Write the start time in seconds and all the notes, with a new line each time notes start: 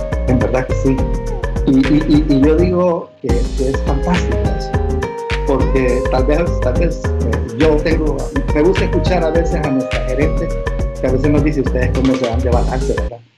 Already playing: D#3 A#3 C#4 G4 C#5
0.12 A#1, cross-stick, low bongo, shaker
0.28 D#3 A#3 C#4 G4 D#5, mid tom, shaker
0.41 C#5, kick, cross-stick, high bongo, low bongo, low conga, shaker
0.56 shaker
0.69 F1 A#4 C5, mid tom, shaker
0.85 A#4, shaker
0.98 D#1 D#3 A#3 C#4 G4 C5, kick, low conga, shaker
1.14 low bongo, shaker
1.27 A#4, low bongo, shaker
1.43 F1 C#5, cross-stick, shaker
1.56 A#4, kick, high bongo, shaker
1.73 shaker
1.85 D#1 D#3 A#3 C#4 G4 C5, cross-stick, clap, high bongo, shaker
2.01 C#5, cross-stick, high bongo, shaker
2.14 D#3 A#3 C#4 G4, kick, low conga, shaker
2.30 D#5, shaker
2.43 A#1, cross-stick, low bongo, shaker
2.58 D#3 A#3 C#4 G4 D#5, mid tom, shaker
3.29 G#1 D#3 G#3 C4 G4, kick, crash, low conga, shaker
3.45 low bongo, shaker
3.57 G#4, open hi-hat, low bongo, shaker
3.74 A#1 C5, cross-stick, shaker
3.87 G#4, kick, high bongo, shaker
4.03 C5, shaker
4.16 C2 D#3 G#3 C4 G4, cross-stick, clap, mid tom, shaker
4.32 D#5, cross-stick, mid tom, high bongo, shaker
4.44 D#3 G#3 C4 G4 C5, kick, low conga, shaker
4.61 shaker
4.73 D#2 G#4, kick, cross-stick, low bongo, shaker
4.89 D#3 G#3 C4 G4, shaker
5.02 A#4, cross-stick, high bongo, low bongo, low conga, shaker
5.18 A#4, shaker
5.31 G1, clap
5.47 C5, shaker
5.59 G#1 D#3 G#3 C4 G4 C5, kick, low conga, shaker
5.75 low bongo, shaker
5.88 G#4, open hi-hat, low bongo, shaker
6.05 G1 C5, cross-stick, shaker
6.18 kick, high bongo, shaker
6.34 C5, shaker
6.47 G#1 D#3 G#3 C4 G4, mid tom, shaker
6.62 D#5, cross-stick, mid tom, high bongo, shaker
6.75 D#3 G#3 C4 G4 C5, kick, low conga, shaker
6.91 shaker
7.04 D#2 G#4, cross-stick, low bongo, shaker
7.20 D#3 G#3 C4 G4, shaker
7.33 cross-stick, high bongo, low bongo, low conga, shaker
7.49 A#4, shaker
7.62 D#1 D#3 A#3 C#4 G4, kick, clap
7.78 C5, shaker
7.90 D#3 A#3 C#4 G4, kick, low conga, shaker
8.06 low bongo, shaker
8.19 A#4, open hi-hat, low bongo, shaker
8.35 F1 C#5, cross-stick, shaker
8.48 A#4, kick, high bongo, shaker
8.64 C#5, shaker
8.77 G1 D#3 A#3 C#4 G4, cross-stick, clap, mid tom, shaker
8.93 D#5, cross-stick, mid tom, high bongo, shaker
9.06 D#3 A#3 C#4 G4 C#5, kick, low conga, shaker
9.22 shaker
9.35 A#1 A#4, kick, cross-stick, low bongo, shaker
9.51 D#3 A#3 C#4 G4, shaker
9.63 D#5, cross-stick, high bongo, low bongo, low conga, shaker
9.80 C5, shaker
9.93 F1, clap
10.08 C#5, shaker
10.21 D#1 D#3 A#3 C#4 G4 C#5, kick, low conga, shaker
10.37 low bongo, shaker
10.50 A#4, low bongo, shaker
10.66 F1 C#5, cross-stick, shaker
10.79 kick, high bongo, shaker
10.95 C#5, shaker
11.08 D#1 D#3 A#3 C#4 G4, mid tom, shaker
11.24 D#5, cross-stick, mid tom, high bongo, shaker
11.37 D#3 A#3 C#4 G4 C#5, kick, low conga, shaker
11.53 shaker
11.66 A#1 A#4, cross-stick, low bongo, shaker
11.81 D#3 A#3 C#4 G4, mid tom, shaker
11.95 snare, high bongo, low bongo, low conga, shaker
12.05 snare
12.11 C5, snare, shaker
12.23 snare, shaker
12.33 floor tom
12.39 C#5, floor tom, shaker
12.52 G#1 D#3 G#3 C4 G4, kick, crash, low conga
12.68 low bongo, shaker
12.81 G#4, open hi-hat, low bongo, shaker
12.97 A#1 C5, cross-stick, shaker